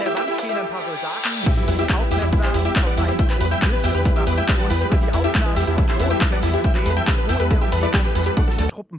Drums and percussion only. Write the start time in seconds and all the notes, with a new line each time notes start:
0.06 closed hi-hat
0.17 kick, closed hi-hat
0.28 closed hi-hat
0.38 kick, open hi-hat
0.49 closed hi-hat
1.25 clap
1.46 kick, closed hi-hat, crash, tambourine
1.68 open hi-hat, tambourine
1.79 closed hi-hat, tambourine
1.89 kick, clap, closed hi-hat, tambourine
2.00 closed hi-hat
2.11 open hi-hat, tambourine
2.22 closed hi-hat, tambourine
2.33 kick, closed hi-hat, tambourine
2.43 clap, closed hi-hat
2.54 open hi-hat, tambourine
2.65 closed hi-hat, tambourine
2.76 kick, clap, closed hi-hat, tambourine
2.87 closed hi-hat
2.97 open hi-hat, tambourine
3.08 closed hi-hat, tambourine
3.19 kick, closed hi-hat, tambourine
3.30 clap, closed hi-hat
3.41 open hi-hat, tambourine
3.51 closed hi-hat, tambourine
3.62 kick, clap, closed hi-hat, tambourine
3.73 closed hi-hat
3.84 open hi-hat, tambourine
3.95 closed hi-hat, tambourine
4.05 kick, closed hi-hat, tambourine
4.16 closed hi-hat
4.27 open hi-hat, tambourine
4.38 closed hi-hat, tambourine
4.48 kick, clap, closed hi-hat, tambourine
4.59 closed hi-hat
4.70 open hi-hat, tambourine
4.81 closed hi-hat, tambourine
4.92 kick, closed hi-hat, tambourine
5.13 open hi-hat, tambourine
5.24 closed hi-hat, tambourine
5.35 kick, clap, closed hi-hat, tambourine
5.46 closed hi-hat
5.56 open hi-hat, tambourine
5.67 closed hi-hat, tambourine
5.78 kick, closed hi-hat, tambourine
5.89 clap, closed hi-hat
6.00 open hi-hat, tambourine
6.10 closed hi-hat, tambourine
6.21 kick, clap, closed hi-hat, tambourine
6.32 closed hi-hat
6.43 open hi-hat, tambourine
6.53 closed hi-hat, tambourine
6.64 kick, closed hi-hat, tambourine
6.75 clap, closed hi-hat
6.86 open hi-hat, tambourine
6.97 closed hi-hat, tambourine
7.07 kick, clap, closed hi-hat, tambourine
7.18 closed hi-hat
7.29 open hi-hat, tambourine
7.40 closed hi-hat, tambourine
7.50 kick, closed hi-hat, tambourine
7.61 closed hi-hat
7.72 open hi-hat, tambourine
7.83 closed hi-hat, tambourine
7.94 kick, clap, closed hi-hat, tambourine
8.04 closed hi-hat
8.15 open hi-hat, tambourine
8.26 closed hi-hat, tambourine
8.37 kick, closed hi-hat, tambourine
8.58 open hi-hat, tambourine